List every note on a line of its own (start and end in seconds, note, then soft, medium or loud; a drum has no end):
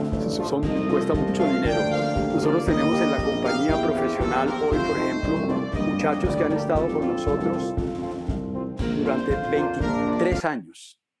0.00 0.59 F3 medium
0.00 0.59 A3 medium
0.00 0.15 C4 medium
0.12 0.55 A1 medium
0.12 0.46 D4 medium
0.12 concert bass drum medium
0.12 snare medium
0.38 0.48 F3 medium
0.38 0.47 A3 medium
0.38 0.48 F4 medium
0.62 1.06 C2 medium
0.62 2.63 F3 medium
0.62 1.61 A3 medium
0.62 0.88 D#4 medium
0.62 1.35 D#5 loud
0.62 concert bass drum medium
0.62 snare medium
0.62 crash medium
0.76 snare medium
0.89 0.98 F3 medium
0.89 0.98 A3 medium
0.89 1.16 F4 medium
0.89 0.98 F4 medium
0.89 snare medium
1.14 1.57 C2 medium
1.14 1.42 G4 medium
1.14 concert bass drum medium
1.14 snare medium
1.27 snare soft
1.39 1.49 F3 medium
1.39 1.49 A3 medium
1.39 1.49 F4 medium
1.39 1.65 F4 medium
1.39 1.63 F5 loud
1.39 snare medium
1.64 2.08 D2 medium
1.64 3.68 A#3 medium
1.64 2.17 D4 loud
1.64 1.89 G5 loud
1.64 concert bass drum medium
1.64 snare medium
1.91 2.00 F3 medium
1.91 2.00 A#3 medium
1.91 2.00 F4 medium
1.91 2.38 F5 loud
2.03 snare medium
2.15 2.59 D2 medium
2.15 2.44 G4 medium
2.15 concert bass drum medium
2.15 snare medium
2.29 snare medium
2.42 2.51 F3 medium
2.42 2.51 A#3 medium
2.42 2.51 F4 medium
2.42 2.67 F4 medium
2.42 2.68 D5 loud
2.42 snare medium
2.67 3.10 D#2 medium
2.67 3.65 G3 medium
2.67 2.91 D#4 medium
2.67 3.40 D#5 loud
2.67 concert bass drum medium
2.67 snare medium
2.80 snare medium
2.92 3.02 A#3 medium
2.92 3.65 G4 medium
2.92 3.02 G4 medium
2.92 snare medium
3.18 3.61 A#1 medium
3.18 concert bass drum medium
3.18 snare medium
3.31 snare soft
3.43 3.53 A#3 medium
3.43 3.53 G4 medium
3.43 3.68 F5 loud
3.43 snare soft
3.69 4.12 E2 medium
3.69 4.71 A#3 medium
3.69 5.57 C4 medium
3.69 4.16 E4 loud
3.69 3.81 G5 loud
3.69 concert bass drum medium
3.69 snare medium
3.95 4.04 A#3 medium
3.95 4.04 C4 medium
3.95 4.04 G4 medium
3.95 4.19 G4 loud
4.07 snare medium
4.19 4.59 E2 medium
4.19 4.67 G4 medium
4.19 4.44 A4 loud
4.19 concert bass drum medium
4.19 snare medium
4.33 snare medium
4.45 4.55 A#3 medium
4.45 4.55 C4 medium
4.45 4.55 G4 medium
4.45 4.69 A#4 loud
4.45 snare medium
4.71 5.14 F2 medium
4.71 5.57 A3 medium
4.71 4.95 F4 loud
4.71 5.44 C5 loud
4.71 concert bass drum medium
4.71 snare medium
4.71 crash soft
4.84 snare medium
4.96 5.06 A3 medium
4.96 5.06 C4 medium
4.96 5.20 D#4 medium
4.96 5.06 F4 medium
4.96 snare medium
5.21 5.65 C2 medium
5.21 5.33 D4 medium
5.21 concert bass drum medium
5.21 snare medium
5.35 snare medium
5.48 5.58 A3 medium
5.48 5.58 C4 medium
5.48 5.60 C4 medium
5.48 5.58 F4 medium
5.48 5.74 D5 loud
5.48 snare medium
5.73 6.16 G2 medium
5.73 7.74 G3 medium
5.73 6.72 A#3 medium
5.73 5.85 A#3 medium
5.73 6.21 D#5 loud
5.73 concert bass drum medium
5.73 snare medium
5.99 6.09 G3 medium
5.99 6.08 A#3 medium
5.99 6.11 C4 medium
5.99 6.09 D4 medium
6.12 snare medium
6.24 6.67 D2 medium
6.24 6.76 D4 medium
6.24 6.50 D5 medium
6.24 concert bass drum medium
6.24 snare medium
6.36 snare soft
6.49 6.59 G3 medium
6.49 6.60 A#3 medium
6.49 6.60 D4 medium
6.49 6.76 G4 medium
6.49 snare medium
6.74 7.18 F2 medium
6.74 8.50 C4 medium
6.74 8.53 F4 medium
6.74 8.25 A4 medium
6.74 concert bass drum medium
6.74 snare medium
6.88 snare medium
7.01 7.11 C4 medium
7.01 7.11 F4 medium
7.01 snare medium
7.26 7.68 C2 medium
7.26 concert bass drum medium
7.26 snare medium
7.40 snare soft
7.52 7.61 C4 medium
7.52 7.61 F4 medium
7.52 snare medium
7.76 8.19 F2 medium
7.76 8.54 F3 medium
7.76 concert bass drum medium
7.76 snare medium
8.02 8.12 C4 soft
8.02 8.11 F4 soft
8.28 8.71 C2 medium
8.28 concert bass drum medium
8.28 snare medium
8.54 8.63 C4 medium
8.54 8.63 F4 medium
8.79 9.21 A#1 medium
8.79 8.91 A#3 medium
8.79 8.91 A#4 medium
8.79 concert bass drum medium
8.79 snare medium
8.79 crash medium
9.04 9.14 A#3 medium
9.04 9.77 C4 medium
9.04 9.14 D4 medium
9.04 9.13 F4 medium
9.04 9.77 C5 medium
9.04 snare medium
9.17 snare medium
9.29 9.73 F2 medium
9.29 9.77 F4 medium
9.29 concert bass drum medium
9.29 snare medium
9.42 snare medium
9.55 9.65 A#3 medium
9.55 9.65 D4 medium
9.55 9.65 F4 medium
9.55 snare soft
9.80 10.24 A#1 medium
9.80 10.04 A#3 loud
9.80 10.28 D4 medium
9.80 10.05 A#4 loud
9.80 concert bass drum medium
9.80 snare medium
10.06 10.16 A#3 medium
10.06 10.18 D4 medium
10.06 10.16 D4 medium
10.06 10.16 F4 medium
10.06 10.33 D5 loud
10.19 snare soft
10.31 10.40 F2 medium
10.31 10.40 A#3 medium
10.31 10.40 F4 medium
10.31 10.40 F5 loud
10.31 concert bass drum medium
10.31 snare medium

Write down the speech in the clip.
son, cuesta mucho dinero. Nosotros tenemos en la compañía profesional hoy, por ejemplo, muchachos que han estado con nosotros durante 23 años.